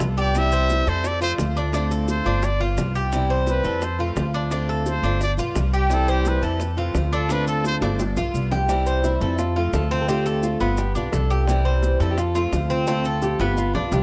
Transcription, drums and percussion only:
0.00 high bongo medium
0.00 low bongo medium
0.00 maracas medium
0.17 high bongo soft
0.17 maracas soft
0.35 high bongo medium
0.35 maracas medium
0.52 maracas medium
0.70 high bongo medium
0.70 maracas medium
0.87 maracas soft
1.04 high bongo medium
1.04 maracas medium
1.22 maracas medium
1.38 high bongo medium
1.38 low bongo medium
1.38 maracas medium
1.56 maracas soft
1.73 high bongo medium
1.73 maracas medium
1.91 high bongo soft
1.91 maracas medium
2.08 high bongo medium
2.08 maracas medium
2.26 maracas soft
2.43 high bongo medium
2.43 maracas medium
2.60 high bongo soft
2.78 high bongo medium
2.78 low bongo medium
2.78 maracas medium
2.95 high bongo soft
2.95 maracas soft
3.12 high bongo medium
3.12 maracas medium
3.47 high bongo medium
3.47 maracas medium
3.64 maracas soft
3.82 high bongo medium
3.82 maracas medium
4.16 high bongo medium
4.16 low bongo medium
4.16 maracas medium
4.34 maracas soft
4.51 high bongo medium
4.51 maracas medium
4.69 high bongo soft
4.86 high bongo medium
4.86 maracas medium
5.04 maracas soft
5.21 high bongo medium
5.21 maracas medium
5.38 high bongo soft
5.38 maracas medium
5.55 high bongo medium
5.55 low bongo medium
5.55 maracas medium
5.73 high bongo soft
5.73 maracas soft
5.90 high bongo medium
5.90 maracas medium
6.08 maracas medium
6.25 high bongo medium
6.25 maracas medium
6.43 maracas soft
6.60 high bongo medium
6.60 maracas medium
6.95 high bongo medium
6.95 low bongo medium
6.95 maracas medium
7.13 maracas soft
7.29 high bongo medium
7.29 maracas medium
7.47 high bongo soft
7.47 maracas medium
7.64 high bongo medium
7.64 maracas medium
7.82 high bongo loud
7.82 maracas soft
7.99 high bongo loud
7.99 maracas medium
8.17 low bongo medium
8.17 maracas medium
8.35 maracas medium
8.52 low bongo medium
8.52 maracas soft
8.69 high bongo medium
8.69 maracas medium
8.86 maracas medium
9.04 high bongo medium
9.04 maracas medium
9.21 maracas soft
9.38 high bongo medium
9.38 maracas medium
9.73 high bongo medium
9.73 low bongo medium
9.73 maracas medium
9.91 maracas soft
10.08 high bongo medium
10.08 maracas medium
10.26 high bongo soft
10.26 maracas medium
10.43 high bongo medium
10.43 maracas medium
10.60 maracas soft
10.77 high bongo medium
10.77 maracas medium
10.95 high bongo soft
10.95 maracas medium
11.13 high bongo medium
11.13 low bongo medium
11.13 maracas medium
11.30 high bongo soft
11.30 maracas soft
11.48 high bongo medium
11.48 maracas medium
11.83 high bongo medium
11.83 maracas medium
12.01 maracas soft
12.18 high bongo medium
12.18 maracas medium
12.35 maracas medium
12.53 high bongo medium
12.53 low bongo medium
12.53 maracas medium
12.70 maracas soft
12.87 high bongo medium
12.87 maracas medium
13.05 high bongo soft
13.05 maracas medium
13.22 high bongo medium
13.22 maracas medium
13.40 high bongo medium
13.40 maracas soft
13.57 maracas medium
13.75 low bongo loud
13.92 low bongo loud
13.92 maracas medium

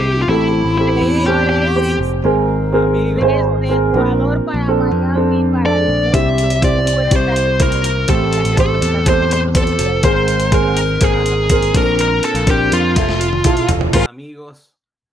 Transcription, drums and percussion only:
6.14 kick medium
6.14 closed hi-hat medium
6.38 closed hi-hat soft
6.50 closed hi-hat soft
6.62 kick medium
6.62 closed hi-hat medium
6.87 closed hi-hat medium
7.11 kick medium
7.11 closed hi-hat medium
7.36 closed hi-hat medium
7.60 kick medium
7.60 closed hi-hat medium
7.72 closed hi-hat soft
7.84 closed hi-hat medium
8.08 kick medium
8.08 closed hi-hat medium
8.33 closed hi-hat soft
8.45 closed hi-hat soft
8.57 kick medium
8.57 closed hi-hat medium
8.82 closed hi-hat medium
9.06 kick medium
9.06 closed hi-hat medium
9.31 closed hi-hat medium
9.55 kick loud
9.55 closed hi-hat medium
9.67 closed hi-hat soft
9.79 closed hi-hat medium
10.03 kick medium
10.03 closed hi-hat medium
10.28 closed hi-hat soft
10.40 closed hi-hat soft
10.52 kick loud
10.52 closed hi-hat medium
10.77 closed hi-hat medium
11.01 kick medium
11.01 closed hi-hat medium
11.26 closed hi-hat medium
11.50 kick medium
11.50 closed hi-hat medium
11.62 closed hi-hat soft
11.75 kick medium
11.75 closed hi-hat medium
11.99 closed hi-hat medium
12.23 closed hi-hat medium
12.35 closed hi-hat soft
12.47 kick medium
12.47 closed hi-hat medium
12.72 closed hi-hat medium
12.96 kick medium
12.96 snare soft
12.96 closed hi-hat medium
13.09 snare soft
13.21 closed hi-hat medium
13.33 high tom medium
13.44 kick medium
13.44 closed hi-hat medium
13.44 mid tom medium
13.57 closed hi-hat soft
13.69 closed hi-hat medium
13.69 floor tom medium
13.81 floor tom medium
13.93 kick loud
13.93 closed hi-hat medium
13.93 crash medium

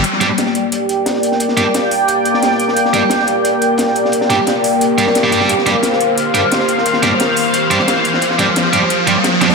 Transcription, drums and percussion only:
0.04 closed hi-hat medium
0.13 snare soft
0.21 snare soft
0.21 closed hi-hat medium
0.38 snare loud
0.38 closed hi-hat medium
0.38 closed hi-hat loud
0.46 snare soft
0.55 closed hi-hat medium
0.72 closed hi-hat loud
0.89 closed hi-hat medium
1.06 snare loud
1.06 closed hi-hat medium
1.14 snare soft
1.23 closed hi-hat medium
1.32 snare soft
1.40 closed hi-hat loud
1.40 closed hi-hat medium
1.48 snare soft
1.57 snare medium
1.57 closed hi-hat medium
1.74 snare loud
1.74 closed hi-hat loud
1.74 closed hi-hat medium
1.91 closed hi-hat medium
1.91 open hi-hat medium
2.08 closed hi-hat medium
2.25 closed hi-hat medium
2.34 snare soft
2.43 snare loud
2.43 closed hi-hat loud
2.43 closed hi-hat medium
2.51 snare soft
2.60 closed hi-hat medium
2.68 snare soft
2.76 closed hi-hat medium
2.85 snare soft
2.94 snare soft
2.94 closed hi-hat medium
3.10 snare loud
3.10 closed hi-hat medium
3.19 snare soft
3.27 closed hi-hat medium
3.45 closed hi-hat medium
3.62 closed hi-hat medium
3.78 snare loud
3.78 closed hi-hat medium
3.87 snare soft
3.95 closed hi-hat medium
4.05 snare soft
4.12 closed hi-hat medium
4.21 snare medium
4.30 snare soft
4.30 closed hi-hat medium
4.47 snare loud
4.47 closed hi-hat medium
4.64 closed hi-hat medium
4.64 open hi-hat medium
4.81 closed hi-hat medium
4.98 closed hi-hat medium
5.07 snare soft
5.15 snare loud
5.15 closed hi-hat medium
5.23 snare soft
5.32 closed hi-hat medium
5.41 snare soft
5.49 closed hi-hat medium
5.58 snare soft
5.66 snare soft
5.66 closed hi-hat medium
5.83 snare loud
5.83 closed hi-hat medium
5.93 snare medium
6.01 closed hi-hat medium
6.18 closed hi-hat medium
6.34 closed hi-hat medium
6.52 snare loud
6.52 closed hi-hat medium
6.60 snare soft
6.68 closed hi-hat medium
6.78 snare soft
6.86 closed hi-hat medium
6.93 snare soft
7.03 snare medium
7.03 closed hi-hat medium
7.20 snare loud
7.20 closed hi-hat medium
7.36 closed hi-hat medium
7.36 open hi-hat medium
7.54 closed hi-hat loud
7.54 closed hi-hat medium
7.71 closed hi-hat medium
7.79 snare soft
7.88 snare loud
7.88 closed hi-hat medium
7.88 closed hi-hat loud
7.96 snare soft
8.04 closed hi-hat medium
8.13 snare soft
8.21 closed hi-hat loud
8.21 closed hi-hat medium
8.30 snare soft
8.39 snare soft
8.39 closed hi-hat medium
8.56 snare loud
8.56 closed hi-hat loud
8.56 closed hi-hat medium
8.64 snare soft
8.73 closed hi-hat medium
8.90 closed hi-hat loud
8.90 closed hi-hat medium
9.07 closed hi-hat medium
9.24 snare loud
9.24 closed hi-hat loud
9.24 closed hi-hat medium
9.33 snare soft
9.41 snare loud
9.41 closed hi-hat medium
9.50 snare medium
9.50 closed hi-hat medium

